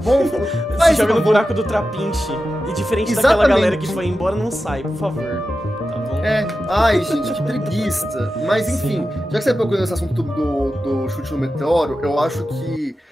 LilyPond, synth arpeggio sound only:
\new Staff \with { instrumentName = "Synth arpeggio sound" } { \clef bass \time 4/4 \key c \minor \tempo 4 = 94 c,16 g,16 ees,16 bes,16 c,16 c,16 g,16 ees16 g16 g,16 ees,16 bes,16 ees16 c,16 ees16 ees16 | c,16 g,16 ees,16 bes,16 c,16 c,16 g,16 ees16 g16 g,16 ees,16 bes,16 ees16 c,16 ees16 ees16 | bes,16 f,16 d,16 aes,16 bes,16 bes,16 f,16 d16 f16 f,16 d,16 aes,16 d16 bes,16 d16 d16 | bes,16 f,16 d,16 aes,16 bes,16 bes,16 f,16 d16 f16 f,16 d16 bes,16 bes,16 aes,16 ees,16 bes,16 |
aes,16 ees,16 c,16 g,16 aes,16 aes,16 ees,16 c16 ees16 ees,16 c,16 g,16 c16 aes,16 c16 c16 | }